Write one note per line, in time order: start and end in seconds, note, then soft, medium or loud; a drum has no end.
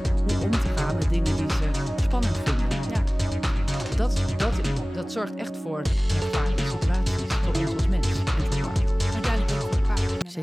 0.00 5.81 F#3 medium
0.00 5.82 C#4 medium
0.00 5.84 D#4 loud
0.00 4.89 F#4 medium
0.00 4.89 C#5 medium
0.00 4.91 D#5 medium
0.05 0.12 F#2 loud
0.05 kick loud
0.05 closed hi-hat medium
0.05 shaker soft
0.17 shaker soft
0.29 0.39 F#2 loud
0.29 closed hi-hat medium
0.29 open hi-hat loud
0.29 shaker medium
0.41 closed hi-hat medium
0.41 mid tom medium
0.41 shaker soft
0.53 0.60 B2 medium
0.53 kick loud
0.53 snare loud
0.53 clap loud
0.53 closed hi-hat medium
0.53 shaker soft
0.65 0.72 F#3 medium
0.65 kick medium
0.65 snare soft
0.65 closed hi-hat soft
0.65 shaker soft
0.77 0.91 C#3 loud
0.77 closed hi-hat medium
0.77 open hi-hat medium
0.77 shaker medium
0.90 0.96 F#2 loud
0.90 closed hi-hat soft
0.90 mid tom medium
0.90 shaker soft
1.02 1.08 F#2 loud
1.02 kick loud
1.02 closed hi-hat medium
1.02 shaker soft
1.14 closed hi-hat soft
1.14 shaker soft
1.26 1.36 F#2 loud
1.26 closed hi-hat medium
1.26 open hi-hat loud
1.26 shaker medium
1.38 closed hi-hat medium
1.38 shaker soft
1.50 1.57 B2 medium
1.50 kick loud
1.50 snare loud
1.50 clap loud
1.50 closed hi-hat medium
1.50 shaker soft
1.62 1.69 F#3 medium
1.62 closed hi-hat soft
1.62 shaker soft
1.74 1.88 C#3 loud
1.74 open hi-hat medium
1.74 shaker medium
1.86 1.93 F#2 loud
1.86 closed hi-hat medium
1.86 shaker soft
1.98 2.05 F#2 loud
1.98 kick loud
1.98 closed hi-hat medium
1.98 shaker soft
2.11 snare soft
2.11 shaker soft
2.23 2.33 F#2 loud
2.23 closed hi-hat medium
2.23 open hi-hat loud
2.23 shaker medium
2.35 2.41 F#2 medium
2.35 snare medium
2.35 closed hi-hat medium
2.35 shaker soft
2.47 2.54 B2 medium
2.47 kick loud
2.47 snare loud
2.47 clap loud
2.47 closed hi-hat medium
2.47 shaker soft
2.59 2.66 F#3 medium
2.59 closed hi-hat soft
2.59 shaker soft
2.71 2.85 C#3 loud
2.71 snare medium
2.71 closed hi-hat medium
2.71 open hi-hat medium
2.71 shaker medium
2.83 2.90 F#2 loud
2.83 closed hi-hat medium
2.83 shaker soft
2.95 3.02 F#2 loud
2.95 kick loud
2.95 closed hi-hat medium
2.95 shaker soft
3.07 snare soft
3.07 closed hi-hat soft
3.07 shaker soft
3.19 3.29 F#2 loud
3.19 closed hi-hat medium
3.19 mid tom medium
3.19 open hi-hat loud
3.19 shaker medium
3.31 3.38 F#2 medium
3.31 closed hi-hat medium
3.31 shaker soft
3.44 3.50 B2 medium
3.44 kick loud
3.44 snare loud
3.44 clap loud
3.44 closed hi-hat medium
3.44 shaker soft
3.56 3.62 F#3 medium
3.56 mid tom medium
3.56 shaker soft
3.68 3.81 C#3 loud
3.68 snare medium
3.68 closed hi-hat medium
3.68 open hi-hat medium
3.68 shaker medium
3.74 snare medium
3.74 closed hi-hat medium
3.80 3.87 F#2 medium
3.80 snare medium
3.80 closed hi-hat medium
3.80 shaker soft
3.86 snare medium
3.86 closed hi-hat medium
3.92 3.99 F#2 loud
3.92 kick loud
3.92 closed hi-hat medium
3.92 shaker soft
4.04 shaker soft
4.16 4.26 F#2 loud
4.16 closed hi-hat medium
4.16 open hi-hat loud
4.16 shaker medium
4.29 closed hi-hat medium
4.29 mid tom medium
4.29 shaker soft
4.40 4.47 B2 medium
4.40 kick loud
4.40 snare loud
4.40 clap loud
4.40 closed hi-hat medium
4.40 shaker soft
4.52 4.59 F#3 medium
4.52 kick medium
4.52 snare soft
4.52 closed hi-hat soft
4.52 shaker soft
4.64 4.78 C#3 loud
4.64 snare medium
4.64 snare soft
4.64 closed hi-hat medium
4.64 open hi-hat medium
4.64 shaker medium
4.76 4.83 F#2 loud
4.76 closed hi-hat medium
4.76 mid tom medium
4.76 shaker soft
5.85 5.92 F#2 loud
5.85 10.22 F#3 medium
5.85 10.22 C#4 medium
5.85 10.22 A4 medium
5.85 kick loud
5.85 closed hi-hat medium
5.85 crash loud
5.85 shaker soft
5.98 snare soft
5.98 shaker soft
6.10 6.20 F#2 loud
6.10 closed hi-hat medium
6.10 open hi-hat loud
6.10 ride medium
6.10 shaker medium
6.22 6.29 F#2 medium
6.22 6.30 A4 medium
6.22 snare medium
6.22 closed hi-hat medium
6.22 shaker soft
6.34 6.41 B2 medium
6.34 6.42 A4 medium
6.34 kick loud
6.34 snare loud
6.34 clap loud
6.34 closed hi-hat medium
6.34 shaker soft
6.46 6.53 F#3 medium
6.46 closed hi-hat soft
6.46 shaker soft
6.58 6.72 C#3 loud
6.58 snare medium
6.58 closed hi-hat medium
6.58 open hi-hat medium
6.58 ride medium
6.58 shaker medium
6.70 6.77 F#2 loud
6.70 closed hi-hat medium
6.70 shaker soft
6.82 6.89 F#2 loud
6.82 kick loud
6.82 closed hi-hat medium
6.82 shaker soft
6.94 snare soft
6.94 closed hi-hat soft
6.94 shaker soft
7.06 7.17 F#2 loud
7.06 closed hi-hat medium
7.06 mid tom loud
7.06 open hi-hat loud
7.06 ride medium
7.06 shaker medium
7.19 7.25 F#2 medium
7.19 closed hi-hat medium
7.19 shaker soft
7.31 7.37 B2 medium
7.31 kick loud
7.31 snare loud
7.31 clap loud
7.31 closed hi-hat medium
7.31 shaker soft
7.43 7.50 F#3 medium
7.43 mid tom medium
7.43 shaker soft
7.55 7.68 C#3 loud
7.55 7.63 E4 medium
7.55 snare soft
7.55 closed hi-hat medium
7.55 open hi-hat medium
7.55 ride medium
7.55 shaker medium
7.67 7.74 F#2 loud
7.67 7.75 E4 medium
7.67 closed hi-hat medium
7.67 shaker soft
7.79 7.86 F#2 loud
7.79 kick loud
7.79 closed hi-hat medium
7.79 shaker soft
7.91 shaker soft
8.03 8.13 F#2 loud
8.03 closed hi-hat medium
8.03 open hi-hat loud
8.03 ride medium
8.03 shaker medium
8.15 8.22 F#2 medium
8.15 closed hi-hat medium
8.15 mid tom medium
8.15 shaker soft
8.27 8.34 B2 medium
8.27 kick loud
8.27 snare loud
8.27 clap loud
8.27 closed hi-hat medium
8.27 shaker soft
8.40 8.46 F#3 medium
8.40 kick medium
8.40 snare soft
8.40 closed hi-hat soft
8.40 shaker soft
8.52 8.65 C#3 loud
8.52 closed hi-hat medium
8.52 open hi-hat medium
8.52 ride medium
8.52 shaker medium
8.64 8.70 F#2 loud
8.64 closed hi-hat medium
8.64 mid tom loud
8.64 shaker soft
8.76 8.83 F#2 loud
8.76 kick loud
8.76 closed hi-hat medium
8.76 shaker soft
8.88 closed hi-hat soft
8.88 shaker soft
9.00 9.10 F#2 loud
9.00 closed hi-hat medium
9.00 open hi-hat loud
9.00 ride medium
9.00 shaker medium
9.12 9.19 F#2 medium
9.12 closed hi-hat medium
9.12 shaker soft
9.24 9.31 B2 medium
9.24 kick loud
9.24 snare loud
9.24 clap loud
9.24 closed hi-hat medium
9.24 shaker soft
9.36 9.43 F#3 medium
9.36 closed hi-hat soft
9.36 shaker soft
9.48 9.62 C#3 loud
9.48 open hi-hat medium
9.48 open hi-hat loud
9.48 ride medium
9.48 shaker medium
9.61 9.67 F#2 loud
9.61 closed hi-hat medium
9.61 shaker soft
9.73 9.79 F#2 loud
9.73 kick loud
9.73 closed hi-hat medium
9.73 shaker soft
9.85 snare soft
9.85 shaker soft
9.97 10.07 F#2 loud
9.97 closed hi-hat medium
9.97 open hi-hat loud
9.97 ride medium
9.97 shaker medium
10.09 10.16 F#2 medium
10.09 snare medium
10.09 closed hi-hat medium
10.09 shaker soft